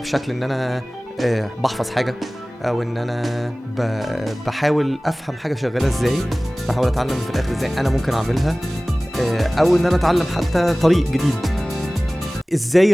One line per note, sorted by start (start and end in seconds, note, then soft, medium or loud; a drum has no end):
0.00 1.67 G2 medium
0.00 1.66 F3 medium
0.00 0.08 G3 medium
0.00 1.67 A3 medium
0.00 5.25 A3 medium
0.00 1.67 B3 medium
0.00 0.44 D4 loud
0.00 1.68 D4 medium
0.00 1.68 F4 medium
0.00 5.25 G4 medium
0.00 3.71 B4 medium
0.16 0.20 B4 medium
0.16 snare loud
0.29 0.39 D5 medium
0.42 0.69 E4 medium
0.42 0.49 B4 medium
0.55 0.61 G4 medium
0.68 0.95 F4 loud
0.68 0.74 G5 medium
0.80 0.90 B4 medium
0.93 1.18 G4 loud
0.93 1.00 G5 medium
1.06 1.13 A4 medium
1.19 1.25 G4 medium
1.19 1.55 A4 loud
1.19 snare medium
1.32 1.36 G4 medium
1.44 1.51 B4 medium
1.57 1.64 G4 medium
1.70 5.29 A2 medium
1.70 5.29 G3 medium
1.70 1.80 A3 medium
1.70 5.30 E4 medium
1.70 1.97 A4 loud
1.70 5.29 B4 medium
1.83 1.93 D4 medium
1.96 2.49 G4 loud
1.96 2.06 A4 medium
2.08 2.12 A2 medium
2.21 2.25 C4 medium
2.21 snare loud
2.34 2.44 E4 medium
2.47 2.54 C4 medium
2.47 2.74 F4 medium
2.60 2.67 A3 medium
2.73 3.00 E4 medium
2.73 2.79 A4 medium
2.86 2.95 D4 medium
2.99 3.24 D4 medium
2.99 3.05 A4 medium
3.11 3.18 B3 medium
3.24 3.31 A3 medium
3.24 3.51 D4 medium
3.24 snare loud
3.37 3.41 A3 medium
3.50 5.29 C4 medium
3.50 3.56 D4 medium
3.63 3.69 A3 medium
3.75 3.85 A3 medium
3.75 5.28 B5 medium
3.88 3.98 D4 medium
4.00 4.11 A4 medium
4.00 snare soft
4.14 4.18 A2 medium
4.27 4.31 C4 medium
4.27 snare loud
4.40 4.49 E4 medium
4.53 4.59 C4 medium
4.65 4.72 A3 medium
4.78 4.84 A4 medium
4.91 5.00 D4 medium
5.04 5.10 A4 medium
5.17 5.23 B3 medium
5.29 5.36 A3 medium
5.42 5.46 A3 medium
5.55 5.61 D4 medium
5.68 5.74 A3 medium
5.80 6.11 D2 loud
5.80 6.57 G3 loud
5.80 6.57 C4 medium
5.80 12.41 C4 medium
5.80 5.90 D4 medium
5.80 6.58 E4 loud
5.80 6.58 F4 loud
5.80 6.28 C5 loud
5.80 9.87 G5 medium
5.80 12.41 E6 medium
5.80 kick loud
5.80 closed hi-hat medium
5.80 crash loud
5.80 high bongo medium
5.80 cabasa soft
5.80 shaker medium
5.93 6.03 G4 medium
5.93 closed hi-hat medium
5.93 shaker soft
6.05 6.16 D5 loud
6.05 open hi-hat loud
6.05 high bongo medium
6.05 low conga medium
6.05 cabasa loud
6.05 shaker medium
6.19 6.50 A1 medium
6.19 6.23 D3 medium
6.19 closed hi-hat medium
6.19 cabasa medium
6.19 shaker soft
6.32 6.36 F4 medium
6.32 6.85 B4 loud
6.32 kick loud
6.32 snare loud
6.32 closed hi-hat medium
6.32 cabasa soft
6.32 shaker medium
6.44 6.54 A4 medium
6.44 closed hi-hat medium
6.44 high bongo medium
6.44 shaker soft
6.57 6.73 A1 loud
6.57 6.64 F4 medium
6.57 open hi-hat loud
6.57 cabasa medium
6.57 shaker medium
6.69 6.77 D4 medium
6.69 closed hi-hat medium
6.69 high bongo medium
6.69 high conga medium
6.69 cabasa soft
6.69 shaker medium
6.83 6.99 D2 medium
6.83 7.36 A4 loud
6.83 6.89 D5 medium
6.83 kick loud
6.83 closed hi-hat medium
6.83 cabasa soft
6.83 shaker medium
6.96 7.05 G4 medium
6.96 closed hi-hat medium
6.96 shaker soft
7.08 7.17 D2 loud
7.08 7.31 G3 medium
7.08 7.31 C4 medium
7.08 7.32 E4 medium
7.08 7.32 F4 loud
7.08 7.15 D5 medium
7.08 open hi-hat loud
7.08 high bongo medium
7.08 cabasa medium
7.08 shaker medium
7.21 7.28 E4 medium
7.21 closed hi-hat medium
7.21 cabasa medium
7.21 shaker medium
7.33 9.11 F3 loud
7.33 9.10 G3 loud
7.33 9.11 C4 medium
7.33 7.41 D4 loud
7.33 7.60 G4 loud
7.33 9.11 E5 medium
7.33 kick loud
7.33 cross-stick medium
7.33 snare loud
7.33 closed hi-hat medium
7.33 high bongo medium
7.33 cabasa soft
7.33 shaker medium
7.47 7.78 D2 loud
7.47 7.51 D4 medium
7.47 closed hi-hat medium
7.47 low conga loud
7.47 shaker soft
7.60 7.66 G4 medium
7.60 7.87 A4 loud
7.60 open hi-hat loud
7.60 cabasa loud
7.60 shaker medium
7.73 7.79 D4 medium
7.73 closed hi-hat medium
7.73 high bongo soft
7.73 high conga medium
7.73 cabasa medium
7.73 shaker medium
7.85 8.16 D2 loud
7.85 7.95 D4 medium
7.85 8.11 F4 loud
7.85 kick loud
7.85 closed hi-hat medium
7.85 cabasa soft
7.85 shaker medium
7.98 8.08 G4 medium
7.98 closed hi-hat medium
7.98 high bongo medium
7.98 shaker soft
8.11 9.61 F4 loud
8.11 8.21 D5 loud
8.11 open hi-hat loud
8.11 low conga medium
8.11 cabasa medium
8.11 shaker medium
8.24 8.55 A1 medium
8.24 8.28 D3 medium
8.24 closed hi-hat medium
8.24 cabasa medium
8.24 shaker soft
8.36 8.41 F4 medium
8.36 kick loud
8.36 snare loud
8.36 closed hi-hat medium
8.36 high bongo medium
8.36 cabasa soft
8.36 shaker medium
8.49 8.59 A4 medium
8.49 closed hi-hat medium
8.49 shaker soft
8.62 8.78 A1 loud
8.62 8.69 F4 medium
8.62 open hi-hat loud
8.62 high bongo medium
8.62 cabasa medium
8.62 shaker medium
8.75 8.82 D4 medium
8.75 closed hi-hat medium
8.75 high conga medium
8.75 cabasa soft
8.75 shaker medium
8.88 9.04 D2 medium
8.88 8.95 D5 medium
8.88 kick loud
8.88 closed hi-hat medium
8.88 cabasa soft
8.88 shaker medium
9.00 9.11 G4 medium
9.00 closed hi-hat medium
9.00 high bongo medium
9.00 shaker soft
9.13 9.22 D2 loud
9.13 9.36 G3 medium
9.13 9.36 C4 medium
9.13 9.36 E4 medium
9.13 9.37 F4 loud
9.13 9.20 D5 medium
9.13 open hi-hat loud
9.13 cabasa medium
9.13 shaker medium
9.26 9.33 E4 medium
9.26 closed hi-hat medium
9.26 high bongo medium
9.26 cabasa soft
9.26 shaker medium
9.39 11.16 F3 loud
9.39 11.16 G3 loud
9.39 11.16 C4 medium
9.39 9.46 D4 loud
9.39 11.16 E5 medium
9.39 kick loud
9.39 cross-stick medium
9.39 snare loud
9.39 closed hi-hat medium
9.39 cabasa soft
9.39 shaker medium
9.52 9.83 D2 loud
9.52 9.56 D4 medium
9.52 closed hi-hat medium
9.52 low conga medium
9.52 shaker soft
9.64 9.71 G4 medium
9.64 open hi-hat medium
9.64 high bongo medium
9.64 cabasa medium
9.64 shaker medium
9.77 9.84 D4 medium
9.77 closed hi-hat medium
9.77 high conga medium
9.77 cabasa soft
9.77 shaker medium
9.90 10.21 D2 loud
9.90 10.00 D4 medium
9.90 10.44 C5 loud
9.90 12.41 A5 medium
9.90 kick loud
9.90 closed hi-hat medium
9.90 high bongo medium
9.90 cabasa soft
9.90 shaker medium
10.03 10.13 G4 medium
10.03 closed hi-hat medium
10.03 shaker soft
10.16 10.26 D5 loud
10.16 open hi-hat loud
10.16 low conga medium
10.16 cabasa loud
10.16 shaker medium
10.29 10.60 A1 medium
10.29 10.33 D3 medium
10.29 closed hi-hat medium
10.29 high bongo soft
10.29 cabasa soft
10.29 shaker soft
10.42 10.46 F4 medium
10.42 10.95 B4 loud
10.42 kick loud
10.42 snare loud
10.42 closed hi-hat medium
10.42 cabasa soft
10.42 shaker medium
10.54 10.64 A4 medium
10.54 closed hi-hat soft
10.54 high bongo medium
10.54 shaker soft
10.67 10.83 A1 loud
10.67 10.74 F4 medium
10.67 open hi-hat loud
10.67 cabasa medium
10.67 shaker medium
10.80 10.87 D4 medium
10.80 closed hi-hat medium
10.80 high conga medium
10.80 cabasa medium
10.80 shaker soft
10.93 11.09 D2 medium
10.93 11.44 A4 loud
10.93 11.00 D5 medium
10.93 kick loud
10.93 closed hi-hat medium
10.93 high bongo medium
10.93 cabasa soft
10.93 shaker medium
11.06 11.16 G4 medium
11.06 closed hi-hat medium
11.06 shaker soft
11.18 11.27 D2 loud
11.18 11.41 G3 loud
11.18 11.41 C4 medium
11.18 11.41 E4 medium
11.18 11.42 F4 loud
11.18 11.25 D5 medium
11.18 open hi-hat loud
11.18 high bongo medium
11.18 cabasa medium
11.18 shaker medium
11.31 11.38 E4 medium
11.31 closed hi-hat medium
11.31 cabasa soft
11.31 shaker medium
11.43 12.41 F3 loud
11.43 12.41 G3 loud
11.43 12.41 C4 medium
11.43 11.51 D4 loud
11.43 11.97 G4 loud
11.43 12.41 E5 medium
11.43 kick loud
11.43 cross-stick medium
11.43 snare loud
11.43 closed hi-hat medium
11.43 cabasa soft
11.43 shaker medium
11.57 11.88 D2 loud
11.57 11.61 D4 medium
11.57 closed hi-hat medium
11.57 high bongo medium
11.57 low conga medium
11.57 shaker soft
11.70 11.77 G4 medium
11.70 open hi-hat loud
11.70 cabasa medium
11.70 shaker medium
11.83 11.90 D4 medium
11.83 closed hi-hat medium
11.83 high bongo medium
11.83 high conga loud
11.83 cabasa soft
11.83 shaker medium
11.96 12.26 D2 loud
11.96 12.06 D4 medium
11.96 12.41 C5 medium
11.96 kick loud
11.96 closed hi-hat medium
11.96 cabasa soft
11.96 shaker medium
12.08 12.18 G4 medium
12.08 cross-stick medium
12.08 closed hi-hat soft
12.08 shaker soft
12.21 12.31 D5 loud
12.21 open hi-hat loud
12.21 high bongo soft
12.21 low conga medium
12.21 cabasa medium
12.21 shaker medium
12.34 12.41 A1 medium
12.34 12.38 D3 medium
12.34 closed hi-hat soft
12.34 cabasa medium
12.34 shaker soft